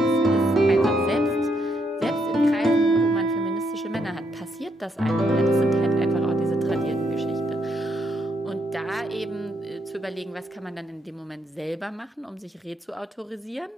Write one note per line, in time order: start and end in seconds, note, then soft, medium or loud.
0.00 0.17 E2 medium
0.00 1.07 A3 soft
0.00 1.08 C4 soft
0.00 0.23 E4 loud
0.24 0.76 G2 medium
0.24 0.53 E4 loud
0.56 0.83 G4 medium
0.76 1.11 F2 medium
0.84 2.02 G#4 loud
1.11 1.94 E2 medium
1.11 2.33 D4 soft
2.02 2.88 E3 medium
2.02 2.33 E4 medium
2.34 2.65 D4 medium
2.65 4.63 E4 loud
2.96 3.86 B2 medium
3.94 4.89 E3 medium
4.99 9.65 A2 medium
5.08 9.75 E3 medium
5.19 6.69 G3 medium
5.29 9.95 C4 medium
5.39 6.69 G4 medium
6.69 10.74 G4 medium
6.75 10.78 E5 medium